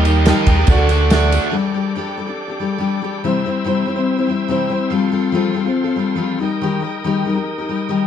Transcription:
Already playing: D#2 D#3 G4 A#4 D#5 G5 D#6
0.05 G3 A#3 D#4 G4 A#4, ride, tambourine
0.25 D#3 G3 A#3 D#4 G4 A#4 D#5 A5, snare, ride, tambourine
0.46 D#2 G3 D#4 G4, kick, ride, tambourine
0.51 A#3 A#4
0.57 G4 A#4
0.61 D#4
0.67 D2 D3 A3 D4 F#4 A4 D5 F#5 D6, kick, ride, tambourine
0.71 A4 D5
0.78 D4 F#4 A4
0.87 A3 D4 F#4 A4, snare, ride, tambourine
0.93 A3
1.10 D3 A3 D4 F#4 A4 D5 E5, snare, ride, tambourine
1.31 A3 D4 F#4 A4, ride, tambourine
1.52 G3 D4 G4 A4 D5 G5 D6
1.74 G3 D4 G4 A4
1.95 G3 D4 G4 A4
2.17 G3 D4 G4 A4
2.27 D4 G4 A4
2.48 D4 G4 A4
2.60 G3 D4 G4 A4
2.78 G3 D4 G4 A4
3.02 G3 D4 G4 A4
3.24 C3 E3 G3 C4 E4 C5 E5 E6
3.45 G3 C4 E4 C5
3.64 C3 E3 G3 C4 E4 C5
3.86 G3 C4 E4 C5
3.96 G3 C4 E4 C5
4.17 G3 C4 E4 C5
4.27 G3 C4 E4 C5
4.48 C3 E3 G3 C4 E4 C5
4.69 G3 C4 E4 C5
4.89 F3 G3 C4 F4 A4 F5 C6
5.09 G3 C4 F4 A4
5.32 F3 G3 C4 F4 A4
5.53 G3 C4 F4 A4
5.63 F4 A4
5.67 C4
5.84 F4 A4
5.88 C4
5.96 G3 C4 F4 A4
6.16 F3 G3 C4 F4 A4
6.39 G3 D#4 G4 A#4 D#5 G5
6.43 D#6
6.62 D#3 G3 D#4 G4 A#4
6.80 G3 D#4 G4 A#4
7.04 D#3 G3 D#4 G4 A#4
7.25 G3 D#4 G4
7.29 A#4
7.35 D#4 G4 A#4
7.58 D#4 G4 A#4
7.69 G3 D#4 G4 A#4
7.89 D#3 G3 D#4 G4 A#4

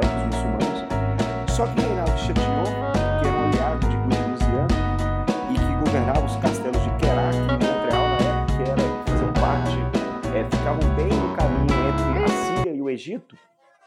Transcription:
0.02 A#1 A#2 C#4 F#4 A#4 E5, kick, snare, closed hi-hat
0.31 C#4 F#4 A#4 E5, closed hi-hat
0.60 F#3 C#4 E4 F#4 A#4 E5, snare, closed hi-hat
0.76 muted upright bass stroke
0.90 G#1 C#4 F#4 A#4 E5, closed hi-hat
1.18 A#1 C#4 F#4 A#4 E5, snare, closed hi-hat
1.48 B1 C#4 F#4 A#4 E5, kick, closed hi-hat
1.64 snare
1.77 A#1 F#3 C#4 E4 F#4 A#4 E5, snare, closed hi-hat
2.06 C#4 F#4 A#4 E5, kick, closed hi-hat
2.22 A#1
2.35 G#1 G#2 B3 F#4 G#4 D#5, kick, snare, closed hi-hat
2.65 B3 F#4 G#4 D#5, closed hi-hat
2.82 C#4
2.93 F#1 B3 D#4 F#4 G#4 B4 C#5, snare, closed hi-hat
3.23 B3 F#4 G#4 D#5, closed hi-hat
3.38 G#1
3.52 A#1 B3 F#4 G#4 D#5, snare, closed hi-hat
3.82 G#1 B3 F#4 G#4 A#4, kick, closed hi-hat
4.11 B3 D#4 F#4 G#4 B4 D#5, snare, closed hi-hat
4.40 G#1 B3 F#4 G#4 D#5, kick, closed hi-hat
4.55 F1
4.69 F#1 B3 D#4 F#4 D#5, kick, snare, closed hi-hat
4.99 B3 D#4 F#4 D#5, closed hi-hat
5.27 B3 D#4 F#4 B4 C#5, snare, closed hi-hat
5.43 muted upright bass stroke
5.56 E1 B3 D#4 F#4 D#5, kick, closed hi-hat
5.85 F#1 A#3 E4 F#4 C#5, snare, closed hi-hat
6.14 G#1 A#3 E4 F#4 C#5 G#5, kick, closed hi-hat
6.32 snare
6.43 F#3 A#3 C#4 E4 F#4 A#4 F#5, snare, closed hi-hat
6.72 F#1 A#3 E4 F#4 C#5 E5, kick, closed hi-hat
6.88 A#1
7.02 B1 B2 B3 F#4 G#4 D#5, kick, snare, closed hi-hat
7.31 B3 F#4 G#4 D#5, closed hi-hat
7.49 C#4
7.60 B3 D#4 F#4 G#4 B4 D#5, snare, closed hi-hat
7.76 muted upright bass stroke
7.89 A#1 B3 F#4 G#4 D#5, closed hi-hat
7.93 F#4
8.18 B1 B3 F#4 G#4 D#5, snare, closed hi-hat
8.48 C#2 B3 F#4 G#4 D#5, kick, closed hi-hat
8.64 snare
8.77 B3 D#4 F#4 G#4 B4 D#5, snare, closed hi-hat
9.06 B1 D#2 B3 F#4 G#4 D#5, kick, closed hi-hat
9.22 A#1
9.35 B1 E2 B2 B3 E4 G4 C#5, kick, snare, closed hi-hat
9.64 B3 E4 G4 C#5, closed hi-hat
9.93 G3 B3 C#4 E4 G4 B4 D#5, snare, closed hi-hat
10.09 muted upright bass stroke
10.23 A#1 B3 E4 G4 C#5, closed hi-hat
10.52 B1 B3 E4 G4 C#5, snare, closed hi-hat
10.81 C#2 B3 E4 G4 C#5, kick, closed hi-hat
10.98 snare
11.10 F#2 G3 B3 C#4 E4 G4 B4 C#5, snare, closed hi-hat
11.40 B1 E2 B3 E4 G4 C#5, kick, closed hi-hat
11.55 C2
11.68 C#2 G#2 C#3 B3 E4 G#4 C#5, kick, snare, closed hi-hat
11.97 B3 E4 G#4 E5, closed hi-hat
12.14 G#4
12.26 G#3 B3 C#4 E4 F#4 G#4 B4 C#5, snare, closed hi-hat
12.42 muted upright bass stroke
12.55 B1 B3 E4 G#4 C#5, closed hi-hat

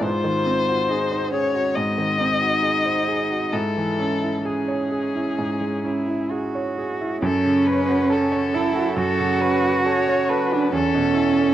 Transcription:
0.01 G#2 F4 C5
0.24 D#3
0.46 C4
0.68 F#4
0.88 D#4 G#4
1.12 C5
1.31 C#4 G#4 C#5
1.54 F#4
1.73 G#2 C4 D#5
1.98 D#3
2.18 C4 D#4
2.42 F#4
2.62 G#4
2.86 C5
3.08 G#4
3.30 F#4
3.53 G#2 E4 A4
3.77 E3
3.99 C#4
4.21 E4
4.45 C#4 G#4
4.68 C#5
4.92 G#4
5.16 E4
5.39 G#2
5.61 G#3
5.84 C#4 E4
6.08 E4
6.31 F#4 G#4
6.55 C#5
6.78 G#4
7.01 E4
7.22 F#2 C#4 A4
7.45 C#3
7.67 C#4 B4
7.89 F#4
8.10 A4
8.32 C#5
8.54 E4 A4
8.75 F#4
8.96 F#2 F#4 A4
9.19 C#3
9.41 C#4 B4
9.65 F#4
9.86 A4 C#5
10.08 C#5
10.29 A4 B4
10.52 D4 F#4
10.73 E2 C#4 A4
10.95 B2
11.15 E4
11.36 A4

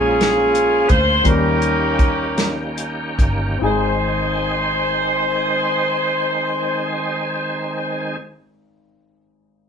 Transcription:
Already playing: A#1 A#2 F3 G#3 A#3 C#4 F4 G#4 A#4
0.21 snare, closed hi-hat
0.55 closed hi-hat
0.88 D2 C5, kick, closed hi-hat
1.23 D#2 D#3 G3 A#3 C#4 D#4 F#4 A#4, kick, closed hi-hat
1.27 D#3 C#4 G4
1.33 G4
1.62 closed hi-hat
1.99 kick, closed hi-hat
2.38 snare, closed hi-hat
2.77 closed hi-hat
3.19 G1, kick, closed hi-hat
3.59 G#1 C4 D#4
3.63 D#3 G#3 C4 G#4 C5

